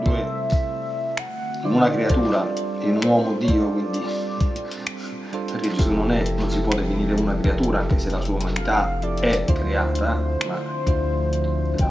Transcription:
Already playing: C3 G3 A3 C4 E4 F4 A4 D5 E5
0.05 C3 C4 E4 A4 C5, kick
0.52 kick
1.17 D3 C4 F#4 F#5, finger snap
1.63 D3 D4 E4 F#4 C5 D5
2.09 G3 D4 F4 A4 C5, kick, closed hi-hat
2.57 closed hi-hat
3.02 C5, finger snap, closed hi-hat
3.44 C#5
3.48 G3 D4 F4 A4 C5 D5, kick, closed hi-hat
3.94 closed hi-hat
4.41 kick, closed hi-hat
4.56 closed hi-hat
4.71 closed hi-hat
4.86 finger snap, closed hi-hat
5.32 G3 D4 F4 A4 C5, closed hi-hat
5.48 closed hi-hat
5.64 closed hi-hat
5.78 F1 F3 C4 E4 G4 A4, kick, closed hi-hat
6.26 closed hi-hat
6.52 F3 C4 E4 G4 A4
6.72 finger snap, closed hi-hat
7.18 closed hi-hat
7.44 F1 F3 C4 E4 G4 A4, kick
7.63 D4, closed hi-hat
7.91 F1, kick
8.10 closed hi-hat
8.25 closed hi-hat
8.41 closed hi-hat
8.56 F5, finger snap, closed hi-hat
9.02 F3 C4 E4 G4 A4 D5, closed hi-hat
9.17 closed hi-hat
9.33 closed hi-hat
9.47 D2 D3 F3 A3 D4 E4 F4 C5, kick, closed hi-hat
9.95 closed hi-hat
10.41 finger snap, closed hi-hat
10.86 D2 D3 D4 E4 F4 C5, kick, closed hi-hat
11.33 closed hi-hat
11.78 G1 G5, kick, closed hi-hat

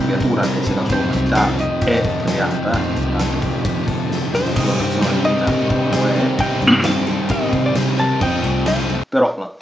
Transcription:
Already playing: C3 G3 C4 D#4 G4 C5 A#5
0.20 A#4, kick, closed hi-hat
0.43 A#4, snare, closed hi-hat
0.66 C3 G3 C4 A4, kick, closed hi-hat
0.89 F2 C3 D#3 F3 A3 D#4 C5, kick, closed hi-hat
1.13 C2 G4, closed hi-hat
1.25 snare
1.35 A4 F5, snare, closed hi-hat
1.59 G4 D#5, closed hi-hat
1.81 F3 G4, kick, closed hi-hat
2.04 A4, kick, closed hi-hat
2.27 A4, snare, closed hi-hat
2.50 F2 C3 F3 G4, closed hi-hat
2.72 F2 C3 D#3 F3 A3 D#4 C5, kick, closed hi-hat
2.96 C2 G4, closed hi-hat
3.19 A4, snare, closed hi-hat
3.41 G4, kick, closed hi-hat
3.64 F3 G4, kick, closed hi-hat
3.87 A4, kick, closed hi-hat
4.10 A4, snare
4.32 F2 C3 F3 G4 C5, snare
4.45 snare
4.55 C3 D#3 G3 C4 G4 D#5, kick, crash
4.79 G2 D5, crash
5.01 C3 D#3 G3 C4 G4 C5, snare, crash
5.24 G3 C4 G4 A4 D#5, crash
5.46 C3 D#3 G3 C4 A#4, kick, crash
5.50 G4
5.70 C3 G3 C4 C5, kick, crash
5.92 C3 D#3 G3 C4 C5, snare, crash
5.96 G4
6.16 C3 D#3 G3 C4 G4 A#4, crash
6.39 C3 D#3 G3 C4 G4 D#5 G5, kick, crash
6.61 G2 D5, crash
6.84 C3 D#3 G3 C4 G4 C5 F5, snare, crash
7.06 G3 C4 G4 A4, crash
7.29 C3 D#3 G3 C4 G4 A#4 D#5, kick, crash
7.52 C3 G3 C4 C5, kick, crash
7.66 D5
7.75 C3 D#3 G3 C4 G4 C5, snare, crash
7.98 C3 D#3 G3 C4 G4 A#4 A5, crash
8.20 F2 C3 F3 A3 C4 F4 D#5 G5, kick, crash
8.44 C2 D5, crash
8.66 F2 C3 F3 A3 C4 F4 C5 F5, snare, crash
8.89 A3 C4 F4 A4, crash

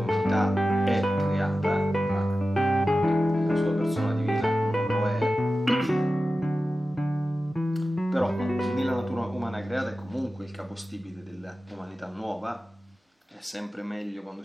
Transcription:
Already playing: G#3 A#3 F#4
0.09 G#2 A4
0.25 G2 G3 B3 D4
0.57 G4
0.70 G3 B3
1.03 B4
1.17 D3
1.63 G3 A4
1.95 B4
2.09 G2
2.41 D4
2.56 C3 G4
2.87 D3 G#4
3.03 E3 G#3 D4 E4
3.34 E4
3.50 G#3 D4
3.81 E4
3.96 A2 A3 C4
4.28 G4
4.42 A2 A4
4.74 B4
4.89 A2 B4
5.22 A4
5.38 B2
5.70 C3 B4
5.89 D3 F#3 C4 F#4
6.42 D3
6.97 D3
7.56 E3
7.97 F#3
8.19 G2
8.29 G3
8.39 B3
8.49 F#4
8.59 B4

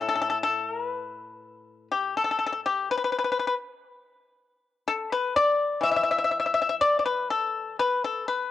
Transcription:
Already playing: A2
0.01 A4
0.09 A4
0.16 A4
0.22 A4
0.30 A4
0.43 A4
0.70 A#4
0.86 B4
1.92 G4
2.17 A4
2.24 A4
2.31 A4
2.39 A4
2.46 A4
2.52 A4
2.66 G4
2.91 B4
2.97 B4
3.04 B4
3.12 B4
3.18 B4
3.24 B4
3.32 B4
3.39 B4
3.47 B4
4.88 A4
5.12 B4
5.36 D5
5.81 E3 E5
5.91 E5
5.96 E5
6.03 E5
6.11 E5
6.18 E5
6.24 E5
6.31 E5
6.40 E5
6.46 E5
6.54 E5
6.62 E5
6.69 E5
6.81 D5
6.99 D5
7.06 B4
7.30 A4
7.79 B4
8.04 A4
8.28 B4

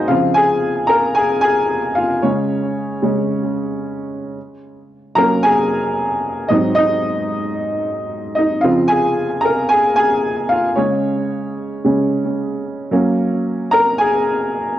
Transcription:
Already playing: F#4 G#4 C5 D#5 F5 F#5
0.08 C#3 F3 C4 F4 F5
0.34 G#4 G#5
0.87 A#4 A#5
1.15 G#4 G#5
1.41 G#4 G#5
1.95 F4 F5
2.22 C#3 G#3 C#4 C#5
3.02 C#3 G#3 C#4
5.15 F#3 A#3 C#4 A#4 A#5
5.43 G#4 G#5
6.48 G#2 F#3 C4 D#4 D#5
6.75 D#4 D#5
8.35 D#4 D#5
8.61 C#3 F3 C4 F4 F5
8.88 G#4 G#5
9.41 A#4 A#5
9.69 G#4 G#5
9.96 G#4 G#5
10.49 F4 F5
10.76 C#3 G#3 C#4 C#5
11.84 C#3 G#3 C#4
12.91 F#3 A#3 C#4
13.71 A#4 A#5
13.98 G#4 G#5

